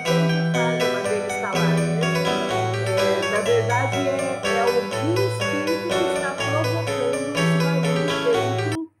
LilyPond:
<<
  \new Staff \with { instrumentName = "Harpsichord" } { \time 12/8 \key e \dorian \tempo 4. = 82 <g' b' e''>8 g''8 fis''8 <g' b' e''>8 d''8 fis''8 <g' b' e''>8 d''8 cis''16 b'16 <g b e'>8 fis'8 g'16 a'16 | \key d \major <e' g' b'>8 cis''16 d''16 e''8 fis''8 e''8 d''8 <g' a' cis''>8 b'8 a'8 b'8 cis''8 b'8 | <d' fis' a'>8 d''8 cis''8 b'8 a'8 d''8 <g' a' cis''>8 b'8 a'16 g'16 <a cis' e'>8 fis'8 g'16 a'16 | }
  \new Staff \with { instrumentName = "Harpsichord" } { \clef bass \time 12/8 \key e \dorian e4 b,4 g,4 e,4 fis,4 a,4 | \key d \major g,4 a,4 fis,4 g,4 a,4 g,4 | fis,4 a,4 cis4 e4 cis4 a,4 | }
>>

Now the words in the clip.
tempo faz a madeira estalar, né? É, na verdade, é, é algum espírito que está provocando esse barulho dentro